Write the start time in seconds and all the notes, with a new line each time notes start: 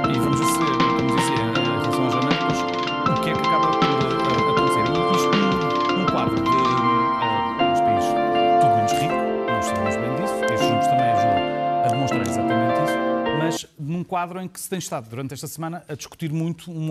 Already playing: C6 D6
0.03 C2 C3 A#3 E4 A#4 G5 E6, kick, closed hi-hat
0.14 closed hi-hat
0.23 C2, kick
0.33 A#1, kick, closed hi-hat
0.42 C6, closed hi-hat
0.48 closed hi-hat
0.55 closed hi-hat
0.61 D6, closed hi-hat, open hi-hat
0.67 closed hi-hat
0.74 closed hi-hat
0.80 C6, snare, closed hi-hat
0.90 closed hi-hat
0.99 C2, kick, closed hi-hat
1.09 closed hi-hat
1.18 A#5, snare, closed hi-hat
1.28 closed hi-hat
1.36 D1, kick, closed hi-hat
1.54 D3 C4 D4 F4 A4 F5 C6 F6, closed hi-hat
1.65 closed hi-hat
1.84 closed hi-hat
1.93 D6, closed hi-hat
2.12 D6, closed hi-hat
2.22 closed hi-hat
2.31 F6, snare, closed hi-hat
2.41 closed hi-hat
2.50 D1, kick, closed hi-hat
2.60 closed hi-hat
2.69 closed hi-hat
2.73 closed hi-hat
2.78 F1, closed hi-hat
2.83 F6, closed hi-hat
2.87 closed hi-hat
3.06 A1 A3 E4 G4 C5 G5 E6, kick, closed hi-hat
3.16 closed hi-hat
3.35 A1, kick, closed hi-hat
3.44 C6, closed hi-hat
3.63 A#1 D6, closed hi-hat
3.73 closed hi-hat
3.82 E6, snare, closed hi-hat
3.92 closed hi-hat
4.01 A1, kick, closed hi-hat
4.11 closed hi-hat
4.19 A3 G4 A4, closed hi-hat
4.25 closed hi-hat
4.29 E2, closed hi-hat
4.34 closed hi-hat
4.38 A1 C6, kick, closed hi-hat
4.56 D1 D3 C4 D4 F4 F5 F6, kick, closed hi-hat
4.67 closed hi-hat
4.76 D2
4.86 D1, kick, closed hi-hat
4.95 D6, closed hi-hat
5.14 D6, closed hi-hat
5.24 closed hi-hat
5.33 F6, snare, closed hi-hat
5.43 closed hi-hat
5.52 D1, kick, closed hi-hat
5.61 closed hi-hat
5.70 closed hi-hat
5.75 closed hi-hat
5.80 closed hi-hat
5.85 D3, closed hi-hat
5.89 C4 F4 F6, closed hi-hat
6.07 C2 C3 A#3 E4 A#4 G5 E6, kick, closed hi-hat
6.18 closed hi-hat
6.27 C2, kick
6.37 A#1, kick, closed hi-hat
6.46 C6, closed hi-hat
6.52 closed hi-hat
6.59 closed hi-hat
6.65 D6, closed hi-hat, open hi-hat
6.71 closed hi-hat
6.77 closed hi-hat
6.84 C6
7.22 A#5
7.58 D3 A3 C4 F4 C5 D5 F5
7.96 D5
8.16 D5
8.35 F5
8.91 D3 C4 F4 F5
9.09 A3 E4 G4 C5 E5
9.48 C5
9.67 D5
9.86 E5
10.22 A3 G4 C5
10.42 C5
10.60 D3 C4 D4 F4 F5
10.99 D5
11.17 D5
11.37 F5
11.93 F5
12.11 C3 A#3 E4 G4 C5 E5
12.50 C5
12.69 D5
12.87 C5
13.26 A#4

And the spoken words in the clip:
E vamos ver, como dizia, em relação a janeiro, depois o que é que acaba por uh, acontecer. E isto num, num quadro de uh, este país uh, tudo menos rico, nós sabemos bem disso, estes números também ajudam a demonstrar exatamente isso, mas num quadro em que se tem estado durante esta semana a discutir muito uma